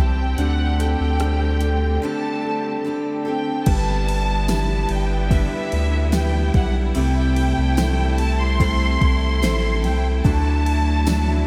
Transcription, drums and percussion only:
0.38 closed hi-hat medium
0.80 closed hi-hat medium
1.20 cross-stick medium
1.20 closed hi-hat medium
1.61 closed hi-hat medium
3.66 kick loud
3.66 crash loud
3.66 ride medium
4.09 ride medium
4.48 snare medium
4.48 ride medium
4.48 tambourine medium
4.89 ride medium
5.31 kick medium
5.31 ride medium
5.72 ride medium
6.12 snare loud
6.12 ride medium
6.12 tambourine medium
6.54 kick medium
6.54 snare soft
6.54 ride soft
6.95 ride medium
7.36 ride medium
7.77 snare loud
7.77 ride medium
7.77 tambourine medium
8.18 ride medium
8.60 kick medium
8.60 ride medium
9.01 kick medium
9.01 ride medium
9.42 snare loud
9.42 ride medium
9.42 tambourine medium
9.84 snare soft
9.84 ride medium
10.25 kick loud
10.25 ride medium
10.66 ride medium
11.07 snare loud
11.07 ride medium
11.07 tambourine loud

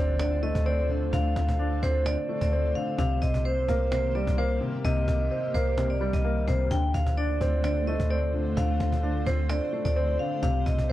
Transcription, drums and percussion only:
0.09 cajon slap soft
0.20 cajon slap loud
0.32 cajon slap soft
0.43 cajon slap soft
0.55 cajon bass loud
0.66 cajon slap soft
0.79 cajon slap soft
0.89 cajon slap soft
1.02 cajon slap soft
1.13 cajon bass loud
1.25 cajon slap soft
1.36 cajon bass medium
1.36 cajon slap medium
1.48 cajon bass medium
1.59 cajon slap soft
1.72 cajon slap soft
1.82 cajon bass loud
1.95 cajon slap soft
2.06 cajon slap loud
2.18 cajon slap soft
2.29 cajon slap soft
2.41 cajon bass loud
2.52 cajon slap soft
2.65 cajon slap soft
2.75 cajon slap soft
2.88 cajon slap soft
2.99 cajon bass loud
3.22 cajon bass medium
3.34 cajon bass medium
3.45 cajon slap soft
3.58 cajon slap soft
3.68 cajon bass loud
3.68 cajon slap medium
3.81 cajon slap soft
3.92 cajon slap loud
4.15 cajon slap soft
4.27 cajon bass loud
4.51 cajon slap soft
4.61 cajon slap soft
4.74 cajon slap soft
4.85 cajon bass loud
4.97 cajon slap soft
5.08 cajon bass medium
5.08 cajon slap medium
5.31 cajon slap soft
5.44 cajon slap soft
5.55 cajon bass loud
5.67 cajon slap soft
5.78 cajon slap loud
6.01 cajon slap soft
6.09 cajon slap soft
6.13 cajon bass loud
6.13 cajon slap soft
6.24 cajon slap soft
6.37 cajon slap soft
6.47 cajon bass medium
6.71 cajon bass loud
6.83 cajon slap soft
6.94 cajon bass medium
7.06 cajon bass medium
7.30 cajon slap soft
7.41 cajon bass medium
7.41 cajon slap medium
7.64 cajon slap loud
7.87 cajon slap soft
7.99 cajon bass loud
8.23 cajon slap soft
8.34 cajon slap soft
8.46 cajon slap soft
8.57 cajon bass loud
8.69 cajon slap soft
8.80 cajon bass medium
8.80 cajon slap medium
8.92 cajon bass medium
9.03 cajon slap soft
9.16 cajon slap soft
9.27 cajon bass loud
9.50 cajon slap loud
9.62 cajon slap soft
9.73 cajon slap soft
9.85 cajon bass loud
9.97 cajon slap soft
10.09 cajon slap soft
10.20 cajon slap soft
10.32 cajon slap soft
10.43 cajon bass loud
10.66 cajon bass loud
10.78 cajon bass medium

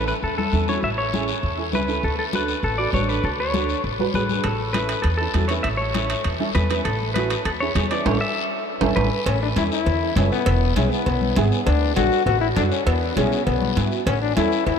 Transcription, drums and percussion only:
0.08 short guiro medium
0.23 high conga soft
0.23 long guiro medium
0.39 high conga medium
0.53 high conga medium
0.53 short guiro medium
0.68 high conga medium
0.68 short guiro medium
0.83 long guiro medium
0.99 high conga soft
1.13 high conga medium
1.13 short guiro medium
1.28 short guiro medium
1.43 high conga soft
1.43 long guiro medium
1.73 high conga medium
1.73 short guiro medium
1.88 short guiro medium
2.03 long guiro medium
2.18 high conga soft
2.33 high conga medium
2.33 short guiro medium
2.48 short guiro medium
2.63 high conga soft
2.63 long guiro medium
2.94 high conga medium
2.94 short guiro medium
3.09 short guiro medium
3.24 long guiro medium
3.39 high conga soft
3.54 high conga medium
3.54 short guiro medium
3.69 short guiro medium
3.84 high conga soft
3.84 long guiro medium
3.99 high conga medium
4.14 high conga medium
4.14 short guiro medium
4.29 high conga medium
4.29 short guiro medium
4.44 high timbale medium
4.44 long guiro medium
4.60 high conga soft
4.74 high conga medium
4.74 high timbale medium
4.74 short guiro medium
4.89 high timbale medium
4.89 short guiro medium
5.04 high conga soft
5.04 high timbale medium
5.04 long guiro medium
5.34 high conga medium
5.34 high timbale medium
5.34 short guiro medium
5.49 high timbale medium
5.49 short guiro medium
5.64 high timbale medium
5.64 long guiro medium
5.80 high conga soft
5.94 high conga medium
5.94 high timbale medium
5.94 short guiro medium
6.10 high timbale medium
6.10 short guiro medium
6.24 high conga soft
6.24 high timbale medium
6.24 long guiro medium
6.40 high conga medium
6.55 high conga medium
6.55 high timbale medium
6.55 short guiro medium
6.70 high conga medium
6.70 high timbale medium
6.70 short guiro medium
6.85 high timbale medium
7.01 high conga soft
7.15 high conga medium
7.15 high timbale medium
7.15 short guiro medium
7.30 high timbale medium
7.30 short guiro medium
7.45 high conga soft
7.45 high timbale medium
7.45 long guiro medium
7.76 high conga medium
7.76 high timbale medium
7.76 short guiro medium
7.91 high timbale medium
7.91 short guiro medium
8.06 high conga loud
8.06 high timbale loud
8.06 long guiro medium
8.81 high conga medium
8.81 high timbale loud
8.81 long guiro medium
8.96 high conga loud
8.96 high timbale medium
8.96 long guiro loud
9.26 cowbell loud
9.56 cowbell medium
9.56 high conga medium
9.56 short guiro medium
9.72 short guiro medium
9.86 cowbell medium
9.86 low conga medium
9.86 long guiro medium
10.17 cowbell medium
10.17 high conga medium
10.17 low conga medium
10.17 low timbale medium
10.17 short guiro medium
10.32 short guiro medium
10.46 cowbell loud
10.46 low conga medium
10.46 long guiro medium
10.76 cowbell medium
10.76 high conga medium
10.76 short guiro medium
10.92 short guiro medium
11.06 cowbell medium
11.06 low conga medium
11.06 long guiro medium
11.22 high conga medium
11.36 cowbell medium
11.36 high conga medium
11.36 short guiro medium
11.52 short guiro medium
11.67 cowbell loud
11.67 low conga medium
11.67 long guiro medium
11.97 cowbell medium
11.97 high conga medium
11.97 short guiro medium
12.12 short guiro medium
12.27 cowbell medium
12.27 low conga medium
12.27 long guiro medium
12.56 cowbell medium
12.56 high conga medium
12.56 short guiro medium
12.72 short guiro medium
12.87 cowbell loud
12.87 long guiro medium
13.16 cowbell medium
13.16 high conga medium
13.16 short guiro medium
13.32 short guiro medium
13.47 cowbell medium
13.47 low conga medium
13.47 long guiro medium
13.62 high conga medium
13.76 cowbell medium
13.76 high conga medium
13.76 short guiro medium
13.92 short guiro medium
14.07 cowbell loud
14.07 low conga medium
14.07 long guiro medium
14.37 cowbell medium
14.37 high conga medium
14.37 short guiro medium
14.52 short guiro medium
14.67 cowbell medium
14.67 low conga medium
14.67 long guiro medium

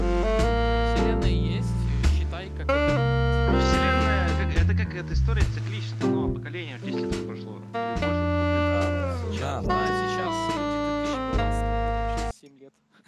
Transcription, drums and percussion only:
0.39 snare medium
0.39 hi-hat pedal medium
0.96 snare soft
1.22 brush sweep soft
1.22 snare soft
2.03 snare medium
2.03 hi-hat pedal soft
2.88 brush sweep soft
2.88 snare soft
3.72 snare medium
3.72 hi-hat pedal medium
4.00 snare soft
4.28 snare soft
4.30 snare soft
4.56 brush sweep soft
4.56 snare soft
5.40 snare medium
5.40 hi-hat pedal soft
6.01 snare soft
6.27 brush sweep soft
7.12 snare soft
7.12 hi-hat pedal soft
7.96 brush sweep soft
7.96 snare soft
8.81 snare soft
8.81 hi-hat pedal soft
9.36 snare soft
9.65 brush sweep soft
10.49 snare soft
10.49 hi-hat pedal soft
11.05 snare soft
11.33 brush sweep soft
11.33 snare soft
12.17 snare soft
12.17 hi-hat pedal soft

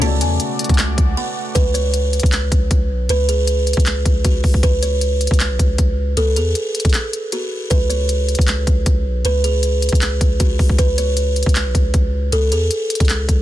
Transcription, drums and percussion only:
0.02 closed hi-hat medium
0.21 closed hi-hat medium
0.40 closed hi-hat medium
0.59 closed hi-hat medium
0.64 closed hi-hat medium
0.69 kick loud
0.69 closed hi-hat medium
0.74 closed hi-hat medium
0.78 cross-stick medium
0.78 clap loud
0.78 closed hi-hat medium
0.98 kick medium
0.98 closed hi-hat medium
1.55 kick loud
1.55 closed hi-hat medium
1.75 closed hi-hat medium
1.94 closed hi-hat medium
2.13 closed hi-hat soft
2.20 kick loud
2.20 closed hi-hat medium
2.26 closed hi-hat medium
2.32 clap loud
2.32 closed hi-hat medium
2.52 kick medium
2.52 closed hi-hat medium
2.71 kick loud
2.71 closed hi-hat medium
3.09 closed hi-hat medium
3.29 closed hi-hat medium
3.47 closed hi-hat medium
3.67 closed hi-hat soft
3.73 kick loud
3.73 closed hi-hat medium
3.80 closed hi-hat medium
3.86 clap loud
3.86 closed hi-hat medium
4.05 kick medium
4.05 closed hi-hat medium
4.25 kick loud
4.25 closed hi-hat medium
4.44 kick medium
4.44 open hi-hat medium
4.54 kick medium
4.63 kick loud
4.63 closed hi-hat medium
4.83 closed hi-hat medium
5.01 closed hi-hat medium
5.21 closed hi-hat soft
5.27 kick loud
5.27 closed hi-hat medium
5.34 closed hi-hat medium
5.40 clap loud
5.40 closed hi-hat medium
5.59 kick medium
5.59 closed hi-hat medium
5.78 kick loud
5.78 closed hi-hat medium
6.17 closed hi-hat medium
6.36 closed hi-hat medium
6.55 closed hi-hat medium
6.75 closed hi-hat medium
6.80 closed hi-hat medium
6.85 kick loud
6.85 closed hi-hat medium
6.89 closed hi-hat soft
6.94 clap loud
6.94 closed hi-hat medium
7.13 closed hi-hat medium
7.32 closed hi-hat medium
7.71 kick loud
7.71 closed hi-hat medium
7.90 closed hi-hat medium
8.09 closed hi-hat medium
8.29 closed hi-hat soft
8.35 kick medium
8.35 closed hi-hat medium
8.41 closed hi-hat medium
8.48 clap loud
8.48 closed hi-hat medium
8.67 kick medium
8.67 closed hi-hat medium
8.86 kick loud
8.86 closed hi-hat medium
9.25 closed hi-hat medium
9.44 closed hi-hat medium
9.63 closed hi-hat medium
9.82 closed hi-hat soft
9.89 kick loud
9.89 closed hi-hat medium
9.95 closed hi-hat medium
10.02 clap loud
10.02 closed hi-hat medium
10.21 kick medium
10.21 closed hi-hat medium
10.40 kick loud
10.40 closed hi-hat medium
10.59 kick loud
10.59 open hi-hat soft
10.69 kick medium
10.79 kick loud
10.79 closed hi-hat medium
10.98 closed hi-hat medium
11.17 closed hi-hat medium
11.36 closed hi-hat soft
11.43 kick loud
11.43 closed hi-hat medium
11.49 closed hi-hat medium
11.55 clap loud
11.55 closed hi-hat medium
11.75 kick medium
11.75 closed hi-hat medium
11.94 kick loud
11.94 closed hi-hat medium
12.32 closed hi-hat medium
12.52 closed hi-hat medium
12.71 closed hi-hat medium
12.90 closed hi-hat medium
12.95 closed hi-hat medium
13.00 kick loud
13.00 closed hi-hat medium
13.05 closed hi-hat soft
13.09 clap loud
13.09 closed hi-hat medium
13.29 kick medium
13.29 closed hi-hat medium

